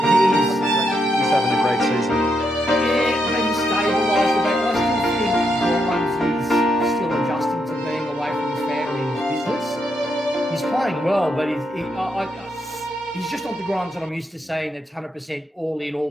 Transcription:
X:1
M:4/4
L:1/16
Q:"Swing 16ths" 1/4=102
K:Bb
V:1 name="Violin section"
b2 b2 a2 g6 c2 c2 | d4 e4 e2 g4 f2- | f12 z4 | z4 c3 B6- B f2 |
d12 z4 | B16 |]
V:2 name="Grand piano"
[B,DGB]2 [B,DGB]2 [B,DGB]2 [B,DGA]2 [B,DGc]2 [B,DGA]2 [B,DGB]2 [B,EGB]2- | [B,EGB]2 [B,EGc]2 [B,EGc]2 [B,EGB]2 [B,EGB]2 [B,EGc]2 [B,EGc]2 [B,EGc]2 | [B,DFB]2 [B,DFB]2 [B,DFB]2 [B,DFG]2 [B,DFG]2 [B,DFB]2 [B,DFB]2 [B,DFB]2 | [CDB]2 [CDA]2 [CDB]2 [CDB]2 [CDA]2 [CDA]2 [CDG]2 [CDG]2 |
[CDF]2 [CDB]2 [CDB]2 [CDF]2 [CDB]2 [CDB]2 [CDG]2 [CDB]2 | [CDB]16 |]
V:3 name="Grand piano" clef=bass
[G,,D,]12- [G,,D,]2 [E,,B,,]2- | [E,,B,,]12- [E,,B,,]2 z2 | [B,,,F,,]16 | [B,,F,]16 |
[B,,F,]16 | B,,,16 |]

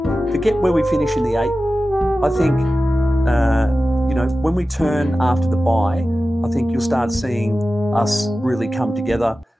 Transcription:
X:1
M:4/4
L:1/16
Q:"Swing" 1/4=51
K:Fm
V:1 name="Trombone"
F A c =A B _A G _G =E3 D C3 z | C4 B,4 A,4 C3 z |]
V:2 name="Grand piano"
[B,DFG]8 [B,=E^G^d]8 | [A,CEG]8- [A,CEG]2 [CF]6 |]
V:3 name="Upright bass" clef=bass
G,,,6 B,,,2 C,,8 | F,,8 A,,6 =D,,2 |]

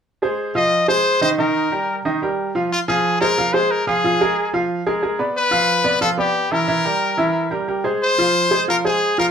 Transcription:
X:1
M:4/4
L:1/8
Q:1/4=181
K:Fm
V:1 name="Trumpet"
z3 e2 c2 c | B4 z4 | F A2 B2 c B A- | A3 z4 z |
=B4 =A G2 _B- | B4- B z3 | c4 B A2 B |]
V:2 name="Upright piano"
z [A,Ac]2 [F,Ff]2 [A,Ac]2 [E,Ee] | [E,Ee]2 [G,GB]2 [E,Ee] [G,GB]2 [F,Ff] | z [F,Ff]2 [A,Ac] [F,Ff] [A,Ac]2 [F,Ff] | [F,Ff] [A,AB]2 [F,Ff]2 [A,AB] [A,AB] [=B,=B=d]- |
[=B,=B=d] [F,Ff]2 [B,Bd] [F,Ff] [B,Bd]2 [=E,=E=e] | [=E,=E=e] [G,GB]2 [E,Ee]2 [G,GB] [G,GB] [A,Ac]- | [A,Ac] [F,Ff]2 [A,Ac] [F,Ff] [A,Ac]2 [F,Ff] |]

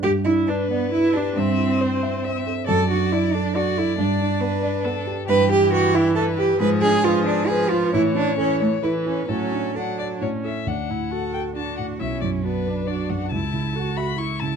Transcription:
X:1
M:3/4
L:1/8
Q:1/4=136
K:G
V:1 name="Violin"
z2 B4 | e2 c2 e2 | d4 d2- | d2 B2 A2 |
[K:D] G4 B2 | ^G4 B2 | c4 B2 | A2 f d c e |
f3 g a f | e d B2 d f | a3 b c' a |]
V:2 name="Grand piano"
G,, D B d B G | G,, E c e c A | F,, D d A d A | G,, D B d B G |
[K:D] G,, E B e B G | ^G,, D B d B ^E | A,, C A c A E | A,, D A d A,, [EA] |
D,, A,, F A D A,, | B,,, F,, F B D F,, | C,, C, A e E C, |]
V:3 name="Cello"
G E D B, E D | C4- C z | A F E D F E | D4- D z |
[K:D] B G F E A G | B ^G ^E D G E | E D C A, E C | C2 D2 z2 |
z2 A2 F2 | E2 D2 F2 | E2 F2 E2 |]
V:4 name="Viola"
G E D B, E D | C4- C z | z2 D2 D2 | z2 B,2 B,2 |
[K:D] E,6 | ^E,2 E,2 E,2 | E,2 E,2 E,2 | F,2 F,2 C z |
D E F2 D2 | C2 B, D3 | E2 F2 E2 |]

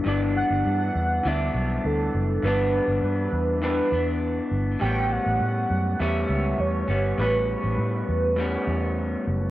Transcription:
X:1
M:4/4
L:1/16
Q:1/4=101
K:Glyd
V:1 name="Soft synth lead"
d2 f6 e4 A4 | B4 B4 B6 z2 | g2 f6 e4 c4 | B12- B2 z2 |]
V:2 name="Clean electric guitar"
[G,,E,B,D]8 [G,,E,B,D]8 | [G,,E,B,D]8 [G,,E,B,D]2 [E,B,D]6 | [A,,G,B,C]8 [A,,G,B,C]6 [G,B,C]2 | [A,,G,B,C]8 [A,,G,B,C]8 |]
V:3 name="Fingered electric bass" clef=bass
G,,,3 G,,, G,,2 E,,2 D,,2 B,,,2 D,,2 F,,,2 | G,,,3 G,,, G,,2 E,,4 E,,4 G,,,2 | A,,,3 A,,, A,,2 F,,2 E,,2 C,,2 E,,2 G,,,2 | A,,,3 A,,, A,,2 E,,4 E,,4 F,,,2 |]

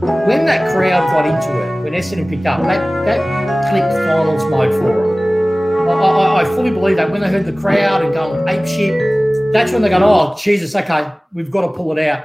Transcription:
X:1
M:4/4
L:1/16
Q:"Swing 16ths" 1/4=94
K:D
V:1 name="Vibraphone"
e3 f2 ^g2 e d3 z4 z | c3 _e2 ^e2 c B2 _B2 A3 =B | A12 z4 | B3 c2 d2 B A3 F3 F2 |]
V:2 name="Flute"
^G3 A2 B2 G F3 z4 z | ^E3 F2 ^G2 E E2 C2 C3 D | C12 z4 | z16 |]
V:3 name="Upright piano"
[F,B,DE^g]16 | [C,E,B,C_E^g]12- [C,=E,B,C_Eg]2 [F,A,C=EA]2- | [F,A,CEA]12- [F,A,CEA]2 z2 | [E,A,DEFA]12- [E,A,DEFA]2 [E,CDEF]2 |]
V:4 name="Fingered electric bass" clef=bass
E,,4 D,,4 B,,,3 z F,,4 | ^E,,4 C,,4 ^G,,4 =G,,2 F,,2- | F,,4 E,,4 F,,3 z _E,,4 | D,,4 E,,4 C,,3 z =F,,4 |]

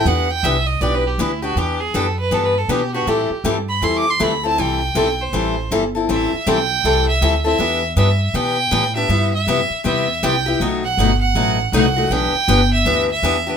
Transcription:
X:1
M:4/4
L:1/16
Q:"Swing" 1/4=159
K:Em
V:1 name="Violin"
f2 g2 e2 ^d2 (3=d2 B2 G2 E2 F2 | G2 ^G2 A2 B2 (3A2 B2 A2 =G2 F2 | G4 z2 b2 (3c'2 d'2 c'2 b2 a2 | g6 c6 z4 |
e4 g6 e4 e2- | e4 e4 g6 e2- | e2 e6 e4 g4 | z2 f4 f6 f4 |
g6 e4 e6 |]
V:2 name="Steel-string acoustic guitar"
[E,B,DG]2 z2 [E,B,DG] z3 [E,B,DG]2 z2 [E,B,DG] z [B,DG]2 | [E,B,DG]2 z2 [E,B,DG] z3 [E,B,DG]2 z2 [E,B,DG] z [B,DG]2 | [E,G,CEA]2 z2 [E,G,CEA] z3 [E,G,CEA]2 z2 [E,G,CEA] z [CEA]2 | [E,G,CEA]2 z2 [E,G,CEA] z3 [E,G,CEA]2 z2 [E,G,CEA] z [CEA]2 |
[E,G,CEA]2 z2 [E,G,CEA] z3 [E,G,CEA]2 z2 [E,G,CEA] z [CEA]2 | [E,B,DG]2 z2 [E,B,DG] z3 [E,B,DG]2 z2 [E,B,DG] z [B,DG]2 | [C,G,B,EG]2 z2 [C,G,B,EG] z3 [C,G,B,EG]2 z2 [C,G,B,EG] z [B,EG]2 | [B,,F,A,^DF]2 z2 [B,,F,A,DF] z3 [B,,F,A,DF]2 z2 [B,,F,A,DF] z [A,DF]2 |
[E,B,DG]2 z2 [E,B,DG] z3 [E,B,DG]2 z2 [E,B,DG] z [B,DG]2 |]
V:3 name="Upright bass" clef=bass
E,,4 C,,4 B,,,4 D,,4 | E,,4 F,,4 G,,4 B,,4 | A,,2 z2 G,,4 E,,4 D,,4 | C,,4 B,,,4 A,,,4 G,,,4 |
A,,,2 z2 B,,,4 C,,4 D,,4 | E,,4 G,,4 B,,4 A,,4 | G,,4 F,,2 z2 E,,4 C,,4 | B,,,4 G,,,4 A,,,4 C,,4 |
B,,,2 z2 G,,,4 D,,4 E,,4 |]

